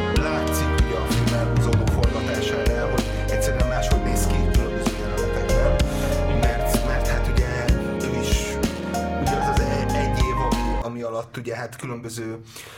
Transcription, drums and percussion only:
0.16 kick, ride bell
0.47 ride bell
0.78 kick, ride bell
1.10 snare
1.26 snare
1.57 mid tom
1.73 mid tom
1.87 floor tom
2.03 kick, crash
2.34 closed hi-hat
2.66 kick, closed hi-hat
2.98 snare, closed hi-hat
3.28 closed hi-hat
3.60 kick, closed hi-hat
3.91 kick, closed hi-hat
4.23 closed hi-hat
4.54 kick, closed hi-hat
4.86 snare, closed hi-hat
5.18 closed hi-hat
5.49 closed hi-hat
5.79 kick, closed hi-hat
6.12 closed hi-hat
6.43 kick, closed hi-hat
6.74 snare, closed hi-hat
7.05 closed hi-hat
7.37 kick, closed hi-hat
7.68 kick, closed hi-hat
8.00 closed hi-hat
8.32 kick, closed hi-hat
8.63 snare, closed hi-hat
8.94 closed hi-hat
9.27 closed hi-hat
9.57 kick, closed hi-hat
9.89 closed hi-hat
10.20 kick, closed hi-hat
10.52 snare, closed hi-hat

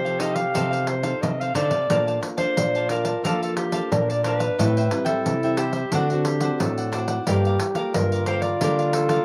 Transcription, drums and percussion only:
0.06 pandeiro
0.20 pandeiro
0.36 pandeiro
0.55 pandeiro
0.73 pandeiro
0.87 pandeiro
1.03 pandeiro
1.23 pandeiro
1.41 pandeiro
1.55 pandeiro
1.71 pandeiro
1.90 pandeiro
2.08 pandeiro
2.23 pandeiro
2.38 pandeiro
2.57 pandeiro
2.75 pandeiro
2.89 pandeiro
3.05 pandeiro
3.25 pandeiro
3.43 pandeiro
3.57 pandeiro
3.72 pandeiro
3.92 pandeiro
4.10 pandeiro
4.24 pandeiro
4.40 pandeiro
4.59 pandeiro
4.77 pandeiro
4.91 pandeiro
5.06 pandeiro
5.26 pandeiro
5.43 pandeiro
5.57 pandeiro
5.73 pandeiro
5.92 pandeiro
6.10 pandeiro
6.25 pandeiro
6.40 pandeiro
6.60 pandeiro
6.78 pandeiro
6.93 pandeiro
7.08 pandeiro
7.27 pandeiro
7.45 pandeiro
7.60 pandeiro
7.75 pandeiro
7.94 pandeiro
8.12 pandeiro
8.26 pandeiro
8.42 pandeiro
8.61 pandeiro
8.79 pandeiro
8.93 pandeiro
9.09 pandeiro

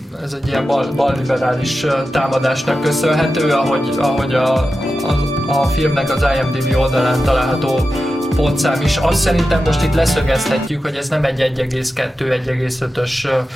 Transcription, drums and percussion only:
0.29 shaker
0.43 low conga, shaker
0.54 high bongo
0.72 shaker
0.83 shaker
0.99 shaker
1.08 high conga, low conga
1.25 shaker
1.36 shaker
1.52 shaker
1.62 high conga
1.79 shaker
1.90 shaker
2.06 shaker
2.15 high bongo, high conga
2.32 shaker
2.43 shaker
2.59 shaker
2.69 high bongo
2.86 shaker
2.97 shaker
3.13 shaker
3.22 high conga
3.40 shaker
3.49 high bongo, shaker
3.65 high conga, shaker
3.91 high bongo, shaker
4.04 shaker
4.18 high bongo, low conga, shaker
4.29 high conga
4.46 shaker
4.56 kick, shaker
4.72 low conga, shaker
4.83 high bongo
5.00 shaker
5.10 kick, shaker
5.26 shaker
5.36 high conga, low conga
5.53 shaker
5.64 kick, shaker
5.80 shaker
5.90 high conga
6.07 shaker
6.17 kick, shaker
6.34 shaker
6.43 high bongo, high conga
6.61 shaker
6.71 kick, shaker
6.88 shaker
6.98 high bongo
7.14 shaker
7.24 kick, shaker
7.41 shaker
7.51 high conga
7.68 shaker
7.78 kick, high bongo, shaker
7.94 high conga, shaker
8.20 high bongo, shaker
8.32 kick, shaker
8.46 high bongo, low conga, shaker
8.58 high conga
8.75 shaker
8.85 kick, shaker
9.02 shaker
9.12 low conga
9.28 low conga, shaker
9.39 snare, shaker
9.54 low conga, shaker
9.66 high conga
9.81 high bongo, shaker
9.93 shaker
10.07 low conga, shaker
10.19 kick, high conga
10.35 high bongo, shaker
10.46 snare, shaker
10.63 shaker

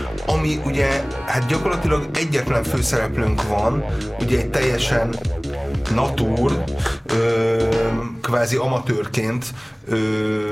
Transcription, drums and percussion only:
0.18 closed hi-hat
0.30 kick, closed hi-hat
0.49 closed hi-hat
0.80 kick, snare, closed hi-hat
0.92 clap, closed hi-hat
1.11 closed hi-hat
1.42 closed hi-hat
1.54 closed hi-hat
1.73 closed hi-hat
1.85 kick
2.15 clap, closed hi-hat
2.34 closed hi-hat
2.65 closed hi-hat
2.77 kick, closed hi-hat
2.96 closed hi-hat
3.27 kick
3.39 clap, closed hi-hat
3.58 closed hi-hat
3.89 kick
4.01 closed hi-hat
4.20 snare, closed hi-hat
4.32 kick
4.63 clap, closed hi-hat
4.82 closed hi-hat
5.13 closed hi-hat
5.25 kick, closed hi-hat
5.44 closed hi-hat
5.74 kick, snare
5.87 clap, closed hi-hat
6.06 closed hi-hat
6.37 closed hi-hat
6.49 closed hi-hat
6.68 closed hi-hat
6.80 kick
7.10 clap, closed hi-hat
7.29 closed hi-hat
7.60 closed hi-hat
7.72 snare

